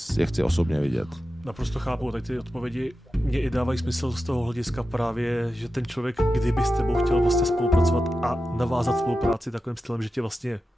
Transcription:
0.09 A1
0.47 E2
1.61 A1
3.14 A1
3.52 E2
4.67 A1
6.18 A1 A4
6.57 G4
6.95 F4
7.03 F4
7.11 F4
7.18 F4
7.26 F4
7.34 F4
7.42 F4
7.50 F4
7.57 F4
7.72 E2 E4
8.87 G4
9.23 A1 F4

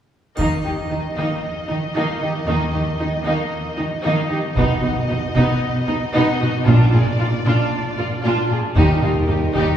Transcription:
0.37 D#2 D#3 A#3 D#4 D#5, taiko, triangle
0.64 D#3 D#4 G4
0.90 D#3 D#4
1.15 D#3 A#3 D#4
1.68 D#3 D#4
1.93 D#3 A#3 D#4
2.20 D#3 D#4 G4
2.46 D#2 D#3 A#3 D#4
2.73 D#3 D#4 G4
2.98 D#3 D#4
3.25 D#3 A#3 D#4
3.77 D#3 D#4
4.04 D#3 A#3 D#4
4.30 D#3 D#4 G4
4.55 B1 B2 B3 D#4 D#5, taiko
4.83 B2 D#4 F#4
5.09 B2 D#4
5.34 B2 B3 D#4, taiko
5.87 B2 D#4
6.14 B2 B3 D#4
6.40 B2 D#4 F#4
6.66 A#1 A#2 D4 F4 D5
6.92 A#2 F4 G#4
7.19 A#2 F4
7.45 A#2 D4 F4
7.97 A#2 F4
8.23 A#2 D4 F4
8.49 A#2 F4 G#4
8.75 D#2 G3 D#4 G4 A#4, taiko
9.01 D#2 D#4 F4
9.27 D#2 D#4 G4
9.53 D#2 D#4 G4, taiko

